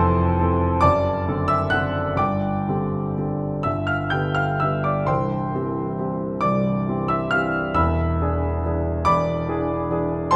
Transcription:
0.00 0.85 F1 medium
0.00 0.85 F2 medium
0.00 0.35 E3 medium
0.00 0.35 C4 medium
0.00 0.35 A4 medium
0.00 0.78 C5 medium
0.00 0.78 A5 medium
0.00 0.81 C6 loud
0.40 0.80 E3 medium
0.40 0.80 C4 medium
0.40 0.80 A4 medium
0.81 1.26 F#1 medium
0.81 1.26 F#2 medium
0.81 1.45 D5 medium
0.81 1.45 A5 medium
0.81 1.48 D6 loud
1.28 1.69 D3 medium
1.28 1.69 C4 medium
1.28 1.69 A4 medium
1.48 1.71 E5 medium
1.48 1.71 E6 loud
1.70 2.15 D3 medium
1.70 2.16 C4 medium
1.70 2.15 F#5 medium
1.70 2.18 F#6 loud
1.74 2.16 A4 medium
2.16 2.65 G1 medium
2.16 2.67 G2 medium
2.16 3.61 D5 medium
2.16 3.62 G5 medium
2.16 3.65 D6 medium
2.68 3.14 D3 soft
2.68 3.14 C4 medium
2.68 3.14 G4 medium
3.18 3.62 D3 soft
3.18 3.62 C4 soft
3.18 3.62 G4 soft
3.63 4.13 G1 medium
3.63 4.13 G2 medium
3.63 3.87 E5 medium
3.63 3.89 E6 medium
3.87 4.11 F5 medium
3.87 4.13 F6 medium
4.10 4.58 D3 soft
4.10 4.58 B3 soft
4.10 4.58 G4 soft
4.10 4.35 G5 medium
4.10 4.36 G6 medium
4.35 4.59 F5 medium
4.35 4.61 F6 medium
4.60 5.06 D3 soft
4.60 5.06 B3 soft
4.60 4.84 E5 medium
4.60 4.85 E6 medium
4.64 5.06 G4 soft
4.84 5.07 D5 medium
4.84 5.08 D6 medium
5.05 5.50 C2 medium
5.05 6.38 C5 medium
5.05 6.39 G5 medium
5.05 6.42 C6 medium
5.09 5.53 C1 medium
5.54 5.95 E3 medium
5.54 5.95 C4 medium
5.54 5.95 G4 medium
5.99 6.39 E3 soft
5.99 6.39 C4 soft
5.99 6.40 G4 medium
6.41 6.87 C1 medium
6.41 6.87 C2 medium
6.41 7.05 D5 medium
6.41 7.09 D6 medium
6.88 7.29 E3 soft
6.88 7.29 C4 soft
6.88 7.29 G4 medium
7.08 7.31 E5 medium
7.08 7.31 E6 medium
7.31 7.73 E3 soft
7.31 7.74 C4 soft
7.31 7.74 G4 medium
7.31 7.73 F5 medium
7.31 7.76 F6 loud
7.74 8.18 E1 medium
7.74 9.03 E5 medium
7.74 9.03 B5 medium
7.74 9.06 E6 loud
7.78 8.20 E2 medium
8.22 8.61 E3 medium
8.22 8.61 D4 medium
8.22 8.61 G#4 medium
8.65 9.04 E3 medium
8.65 9.04 D4 soft
8.65 9.04 G#4 medium
9.05 9.48 E1 medium
9.05 9.48 E2 medium
9.05 10.29 D5 medium
9.05 10.29 B5 medium
9.05 10.33 D6 loud
9.49 9.87 E3 medium
9.49 9.87 D4 medium
9.49 9.87 G#4 medium
9.90 10.29 E3 medium
9.90 10.30 D4 medium
9.90 10.30 G#4 medium
10.31 10.36 C5 medium
10.31 10.36 A5 medium
10.31 10.36 C6 loud

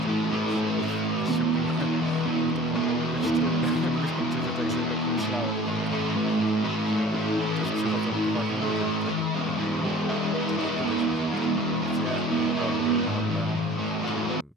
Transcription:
0.00 0.29 A2 medium
0.06 0.31 E3 medium
0.06 0.31 A3 medium
0.30 0.77 A2 medium
0.30 0.56 E3 medium
0.30 0.52 A3 loud
0.54 0.78 E3 medium
0.54 0.80 A3 medium
0.78 1.26 A2 medium
0.78 1.30 E3 medium
0.78 1.27 A3 medium
1.27 1.77 E2 medium
1.27 1.54 B2 medium
1.27 1.53 E3 loud
1.53 1.77 B2 medium
1.53 1.79 E3 medium
1.77 2.24 E2 medium
1.77 2.02 B2 medium
1.77 2.01 E3 medium
2.01 2.25 B2 medium
2.01 2.26 E3 medium
2.25 2.72 E2 loud
2.25 2.51 B2 loud
2.25 2.49 E3 loud
2.50 2.74 B2 medium
2.50 2.76 E3 medium
2.74 3.22 E2 medium
2.74 3.24 B2 medium
2.74 3.25 E3 medium
3.23 3.71 E2 medium
3.23 3.47 B2 loud
3.23 3.46 E3 loud
3.46 3.72 B2 medium
3.46 3.74 E3 medium
3.72 4.19 E2 medium
3.72 3.97 B2 medium
3.72 3.96 E3 medium
3.96 4.20 B2 medium
3.96 4.21 E3 medium
4.20 4.68 E2 loud
4.20 4.46 B2 loud
4.20 4.44 E3 loud
4.44 4.69 B2 medium
4.44 4.71 E3 medium
4.69 5.17 E2 medium
4.69 5.17 B2 medium
4.69 5.19 E3 medium
5.18 5.66 A2 medium
5.18 5.44 E3 loud
5.18 5.42 A3 loud
5.42 5.68 E3 medium
5.42 5.69 A3 medium
5.66 6.14 A2 medium
5.66 5.93 E3 medium
5.66 5.91 A3 medium
5.91 6.16 E3 medium
5.91 6.15 A3 medium
6.15 6.63 A2 loud
6.15 6.41 E3 medium
6.15 6.38 A3 loud
6.39 6.64 E3 medium
6.39 6.65 A3 medium
6.64 7.12 A2 medium
6.64 7.13 E3 medium
6.64 7.14 A3 medium
7.13 7.62 A2 medium
7.13 7.39 E3 medium
7.13 7.36 A3 medium
7.38 7.62 E3 medium
7.38 7.64 A3 medium
7.63 8.09 A2 medium
7.63 7.87 E3 medium
7.63 7.85 A3 medium
7.86 8.10 E3 medium
7.86 8.11 A3 medium
8.10 8.58 A2 loud
8.10 8.36 E3 loud
8.10 8.34 A3 loud
8.35 8.60 E3 medium
8.35 8.60 A3 medium
8.59 9.08 A2 medium
8.59 9.08 E3 medium
8.59 9.09 A3 medium
9.09 9.58 E3 medium
9.34 9.83 G#3 medium
9.58 11.07 E3 medium
9.84 11.08 G#3 medium
10.09 10.57 E4 medium
10.33 10.83 B3 medium
10.57 12.05 E4 medium
10.84 12.07 B3 medium
11.07 11.56 E3 medium
11.33 11.80 G#3 medium
11.57 13.29 E3 medium
11.81 13.05 G#3 medium
12.06 12.55 E4 medium
12.32 12.78 B3 medium
12.56 14.03 E4 medium
12.80 13.05 B3 medium
13.05 14.28 A2 medium
13.30 13.55 E3 medium
13.55 14.41 E3 medium
13.79 14.41 A3 medium
14.03 14.41 F#4 medium
14.29 14.41 C4 medium

